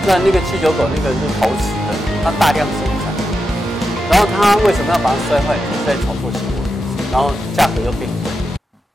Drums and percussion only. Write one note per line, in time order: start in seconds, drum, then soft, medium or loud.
0.02 snare loud
0.02 open hi-hat medium
0.34 kick loud
0.34 open hi-hat medium
0.67 snare medium
0.81 floor tom medium
0.96 kick loud
0.96 crash loud
1.28 snare loud
1.28 open hi-hat medium
1.60 kick medium
1.60 open hi-hat medium
1.91 snare loud
1.91 open hi-hat medium
2.07 kick medium
2.23 kick medium
2.23 open hi-hat medium
2.54 snare loud
2.54 open hi-hat medium
2.86 kick loud
2.86 open hi-hat medium
3.17 snare loud
3.17 open hi-hat medium
3.33 kick medium
3.49 kick loud
3.49 open hi-hat medium
3.80 snare loud
3.80 open hi-hat medium
4.12 kick loud
4.12 open hi-hat medium
4.43 snare loud
4.43 open hi-hat medium
4.59 kick medium
4.75 kick loud
4.75 open hi-hat medium
5.06 snare loud
5.06 open hi-hat medium
5.38 kick loud
5.38 snare medium
5.71 snare medium
5.88 snare medium
6.02 kick loud
6.02 open hi-hat medium
6.18 open hi-hat medium
6.34 snare loud
6.34 open hi-hat medium
6.50 kick medium
6.50 open hi-hat soft
6.58 kick medium
6.65 kick medium
6.65 open hi-hat medium
6.82 open hi-hat medium
6.98 snare loud
6.98 open hi-hat medium
7.13 kick medium
7.13 open hi-hat medium
7.29 kick medium
7.29 open hi-hat medium
7.44 open hi-hat medium
7.61 snare loud
7.61 open hi-hat medium
7.76 kick medium
7.76 open hi-hat medium
7.85 kick medium
7.92 kick medium
7.92 open hi-hat medium
8.08 open hi-hat medium
8.24 snare loud
8.24 open hi-hat medium
8.40 kick medium
8.40 open hi-hat medium